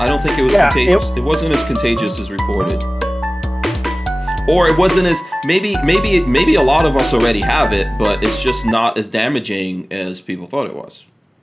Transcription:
0.07 F#1 G5 G6, closed hi-hat
0.29 A5 A6, snare, closed hi-hat
0.39 closed hi-hat
0.50 snare, open hi-hat
0.71 B1 B5 B6, closed hi-hat
0.92 C#5 C#6
1.02 B1, closed hi-hat
1.34 D5 D6, cross-stick, closed hi-hat
1.55 E5 E6, snare
1.75 D5 D6, closed hi-hat
1.97 F#3 C#5 C#6
2.07 closed hi-hat
2.12 B1
2.17 closed hi-hat
2.39 B1 B5 B6, closed hi-hat
2.60 F#3 D5 D6
2.70 B1, closed hi-hat
2.80 closed hi-hat
3.01 C#5 C#6, cross-stick, closed hi-hat
3.22 A5 A6
3.43 B1, closed hi-hat
3.64 B2, snare, closed hi-hat
3.75 B1, closed hi-hat
3.85 B5 B6, cross-stick, snare, closed hi-hat
4.06 F#1 F#5 F#6, closed hi-hat
4.27 A5 A6
4.38 F#1, closed hi-hat
4.69 B5 B6, cross-stick, closed hi-hat
4.90 E1 C#5 C#6, snare
5.11 B5 B6, closed hi-hat
5.32 A5 A6
5.43 closed hi-hat
5.53 closed hi-hat
5.74 F#1 F#5 F#6, closed hi-hat
5.95 C#5 C#6
6.05 F#1, closed hi-hat
6.37 B5 B6, cross-stick, closed hi-hat
6.58 A5 A6
6.79 F#1 G5 G6, closed hi-hat
7.00 F#5 F#6, snare, closed hi-hat
7.11 closed hi-hat
7.21 snare, open hi-hat
7.42 G1 G5 G6, closed hi-hat
7.63 A5 A6
7.73 G1, closed hi-hat
8.05 B5 B6, cross-stick, closed hi-hat
8.26 C#5 C#6, snare
8.47 B5 B6, closed hi-hat
8.68 D3 A5 A6

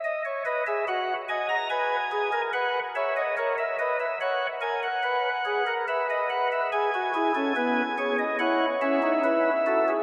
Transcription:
0.04 D#5
0.25 C#5
0.45 B4 D#5
0.66 G#4 E5
0.88 F#4 F#5
1.29 D#5 G#5
1.49 A#5
1.69 B4 G#5
2.11 G#4
2.32 A#4
2.53 B4 F#5
2.95 C#5 E5
3.16 D#5
3.37 A#4 C#5
3.58 E5
3.79 B4 D#5
4.00 E5
4.21 C#5 F#5
4.61 A#4 G#5
4.83 F#5
5.03 B4
5.45 G#4
5.67 A#4
5.88 B4 E5
6.10 D#5
6.30 F#5
6.52 E5
6.72 G#4 G#5
6.95 F#4
7.14 E4 G#4
7.35 C#4 A4
7.56 B3 B4
7.98 G#4 C#5
8.18 D#5
8.39 E4 C#5 F#5
8.81 C#4 E5
9.03 D#4
9.24 E4 B4
9.66 F#4 A4
9.88 G#4

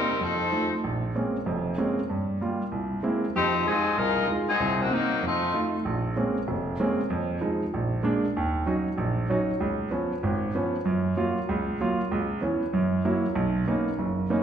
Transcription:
Already playing: G3 A#3 C4 D#4 A#4
0.21 F2 F3 C4 D#4 A4
0.52 F3 A3 D#4
0.84 A#1
1.15 G#3 A#3 C4 C#4
1.46 F1 F2
1.78 G#3 A#3 C4 C#4
2.10 G2
2.41 G3 A#3 F4
2.72 C2
3.03 G#3 A#3 C4 E4
3.36 F2 F3 C4 D#4 G4
3.67 F3 G#3 C4 D#4 F4 G#4
3.97 C2 G#3 D#4 F4 A#4
4.27 G#3 D#4 F4
4.49 F#3 C4 D#4 G#4
4.60 C2 C3
4.80 D#3 A#3 C4 F#4
4.91 F#3 A#3 C4 D#4
5.22 F2
5.26 A3 C4 D#4 F4
5.54 A3 D#4 F4
5.85 A#1
6.16 G#3 A#3 C4 C#4
6.48 F1
6.80 G#3 A#3 C4 C#4
7.10 F2
7.41 F3 G#3 D#4
7.74 A#1
8.03 G#3 A#3 D4
8.37 D#2
8.66 F#3 C#4 D#4
8.98 A#1
9.30 F#3 C#4 D#4
9.60 C#2
9.91 F3 B3 C#4
10.23 G#1 G#2
10.55 F3 B3 C#4
10.85 F#2
11.17 F#3 A#3 F4
11.49 C#2
11.81 F#3 A#3 F4
12.11 C#2
12.41 E3 B3 C#4
12.73 F#2
13.05 F#3 A#3 E4
13.35 B1
13.67 A#3 B3 C#4 D#4
13.99 F#1
14.30 A#3 B3 C#4 D#4

